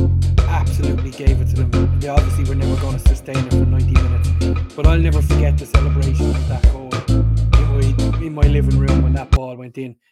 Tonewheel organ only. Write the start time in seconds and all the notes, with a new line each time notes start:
0.67 F2 C3
0.83 A3 C4 F4
1.57 F2 C3
1.73 A3 C4 F4
2.46 F2 C3
2.62 A3 C4 F4
2.90 F2 C3
3.34 F2 C3
3.51 A3 C4 F4
4.24 F2 C3
4.41 A3 C4 F4
5.14 D2 A2
5.30 A3 D4 F4
6.03 D2 A2
6.19 A3 D4 F4
6.47 D2 A2
6.93 A2 E3
7.09 A3 C4 E4
7.82 A2 E3
7.98 A3 C4 E4
8.72 C3
8.88 G3 C4 E4